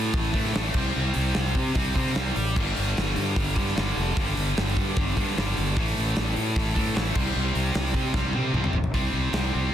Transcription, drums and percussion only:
0.13 kick, open hi-hat
0.33 kick, open hi-hat
0.46 snare
0.55 snare, open hi-hat
0.74 kick, crash
1.14 open hi-hat
1.34 snare, open hi-hat
1.54 kick, open hi-hat
1.75 kick, open hi-hat
1.95 kick, open hi-hat
2.07 snare
2.15 snare, open hi-hat
2.36 open hi-hat
2.56 kick, crash
2.77 open hi-hat
2.97 snare, open hi-hat
3.16 open hi-hat
3.36 kick, open hi-hat
3.56 kick, open hi-hat
3.67 snare
3.77 snare, open hi-hat
3.97 open hi-hat
4.17 kick, open hi-hat
4.37 open hi-hat
4.57 snare, open hi-hat
4.77 kick, open hi-hat
4.96 kick, open hi-hat
5.17 kick, open hi-hat
5.28 snare
5.37 snare, open hi-hat
5.57 open hi-hat
5.76 kick, open hi-hat
5.97 open hi-hat
6.16 snare, open hi-hat
6.36 open hi-hat
6.56 kick, open hi-hat
6.76 kick, open hi-hat
6.96 snare, open hi-hat
7.15 kick, crash
7.55 open hi-hat
7.74 snare, open hi-hat
7.94 kick, open hi-hat
8.14 kick, snare
8.33 high tom
8.54 mid tom
8.64 mid tom
8.73 floor tom
8.84 floor tom
8.94 kick, open hi-hat
9.33 snare, open hi-hat

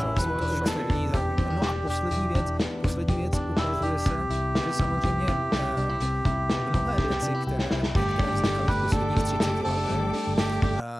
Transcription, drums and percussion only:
0.16 kick, closed hi-hat
0.42 closed hi-hat
0.66 snare, closed hi-hat
0.90 kick, closed hi-hat
1.14 kick, closed hi-hat
1.38 kick, closed hi-hat
1.62 snare, closed hi-hat
1.87 closed hi-hat
2.11 closed hi-hat
2.35 kick, closed hi-hat
2.60 snare, closed hi-hat
2.84 kick, closed hi-hat
3.08 kick, closed hi-hat
3.33 kick, closed hi-hat
3.56 snare, closed hi-hat
3.82 closed hi-hat
4.06 kick, closed hi-hat
4.31 closed hi-hat
4.55 snare, closed hi-hat
4.79 kick, closed hi-hat
5.04 kick, closed hi-hat
5.28 kick, closed hi-hat
5.52 snare, closed hi-hat
5.77 closed hi-hat
6.00 closed hi-hat
6.25 kick, closed hi-hat
6.50 snare, closed hi-hat
6.74 kick, closed hi-hat
6.98 kick, snare
7.10 snare
7.59 snare
7.71 snare
7.83 snare
7.95 kick, crash, tambourine
8.19 kick, hi-hat pedal, open hi-hat
8.43 snare, hi-hat pedal, open hi-hat, tambourine
8.68 kick, hi-hat pedal, open hi-hat, tambourine
8.92 kick, hi-hat pedal, open hi-hat, tambourine
9.17 kick, hi-hat pedal, open hi-hat, tambourine
9.40 snare, hi-hat pedal, open hi-hat, tambourine
9.65 hi-hat pedal, open hi-hat, tambourine
9.89 hi-hat pedal, open hi-hat, tambourine
10.14 hi-hat pedal, open hi-hat, tambourine
10.38 snare, hi-hat pedal, open hi-hat, tambourine
10.62 kick, hi-hat pedal, open hi-hat, tambourine

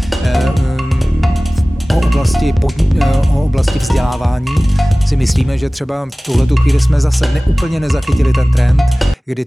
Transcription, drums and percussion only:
0.03 closed hi-hat
0.12 cross-stick, closed hi-hat
0.25 kick, closed hi-hat
0.35 closed hi-hat, cowbell
0.41 closed hi-hat
0.47 high woodblock
0.57 kick, closed hi-hat
0.79 high woodblock
0.91 kick, closed hi-hat, high woodblock
1.01 closed hi-hat
1.23 kick, cowbell, high woodblock
1.36 closed hi-hat
1.46 closed hi-hat
1.58 kick
1.80 closed hi-hat
1.90 kick, cross-stick, closed hi-hat
2.02 closed hi-hat, high woodblock
2.12 closed hi-hat, high woodblock
2.25 kick, closed hi-hat
2.34 closed hi-hat, cowbell
2.57 kick
2.69 closed hi-hat
2.79 closed hi-hat
2.91 kick
3.01 cowbell, high woodblock
3.14 closed hi-hat
3.23 kick, closed hi-hat
3.58 kick, closed hi-hat
3.68 cross-stick, closed hi-hat
3.80 closed hi-hat
3.90 kick, closed hi-hat, cowbell
3.96 closed hi-hat
4.12 closed hi-hat
4.25 kick
4.47 closed hi-hat, high woodblock
4.49 high woodblock
4.51 high woodblock
4.53 high woodblock
4.55 kick, closed hi-hat, high woodblock
4.61 closed hi-hat
4.64 closed hi-hat
4.69 closed hi-hat
4.71 closed hi-hat
4.76 closed hi-hat
4.79 closed hi-hat, cowbell
4.91 kick, closed hi-hat
5.01 closed hi-hat
5.23 kick
5.30 kick
5.36 kick, closed hi-hat
5.41 kick
6.12 closed hi-hat
6.18 closed hi-hat
6.25 closed hi-hat
6.30 closed hi-hat
6.32 closed hi-hat
6.33 kick, closed hi-hat
6.36 closed hi-hat
6.38 closed hi-hat
6.57 high woodblock
6.69 closed hi-hat
6.79 closed hi-hat
7.14 closed hi-hat
7.23 cross-stick, closed hi-hat
7.58 closed hi-hat, high woodblock
7.90 kick, high woodblock
8.03 closed hi-hat
8.07 high woodblock
8.12 kick, closed hi-hat
8.25 high woodblock
8.35 high woodblock
8.57 closed hi-hat
8.69 kick
8.79 cowbell
8.91 closed hi-hat
9.01 cross-stick, closed hi-hat

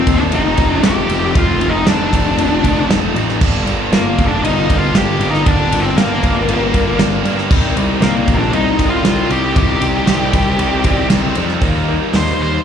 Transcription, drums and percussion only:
0.07 kick, ride
0.32 ride
0.57 kick, ride
0.83 snare, ride
1.10 ride
1.35 kick, ride
1.61 ride
1.87 snare, ride
2.13 kick, ride
2.38 ride
2.64 kick, ride
2.90 snare, ride
3.16 ride
3.29 snare
3.41 kick, crash
3.67 ride
3.93 snare, ride
4.18 kick, ride
4.45 ride
4.70 kick, ride
4.95 snare, ride
5.21 ride
5.34 snare
5.46 kick, ride
5.72 ride
5.98 snare, ride
6.23 kick, ride
6.49 ride
6.74 kick, ride
6.99 snare, ride
7.25 ride
7.38 snare
7.51 kick, crash
7.77 ride
8.02 snare, ride
8.28 kick, ride
8.53 ride
8.79 kick, ride
9.05 snare, ride
9.30 ride
9.56 kick, ride
9.81 ride
10.07 snare, ride
10.33 kick, ride
10.59 ride
10.84 kick, ride
11.10 snare, ride
11.35 ride
11.48 snare
11.61 kick, open hi-hat
12.14 snare, open hi-hat
12.27 snare

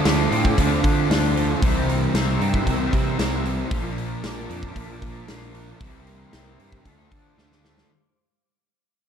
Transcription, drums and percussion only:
0.05 snare, open hi-hat
0.32 open hi-hat
0.45 kick
0.58 kick, open hi-hat
0.84 kick, open hi-hat
1.11 snare, open hi-hat
1.37 open hi-hat
1.62 kick, open hi-hat
1.89 open hi-hat
2.15 snare, open hi-hat
2.41 open hi-hat
2.54 kick
2.67 kick, open hi-hat
2.93 kick, open hi-hat
3.19 snare, open hi-hat
3.45 open hi-hat
3.71 kick, open hi-hat
3.98 open hi-hat
4.24 snare, open hi-hat
4.50 open hi-hat
4.63 kick
4.76 kick, open hi-hat
5.02 kick, open hi-hat
5.28 snare, open hi-hat
5.54 open hi-hat
5.81 kick, open hi-hat
6.07 open hi-hat
6.33 snare, open hi-hat
6.59 open hi-hat
6.72 kick
6.85 kick, open hi-hat
7.12 kick, open hi-hat
7.38 snare
7.52 snare
7.65 snare
7.78 snare

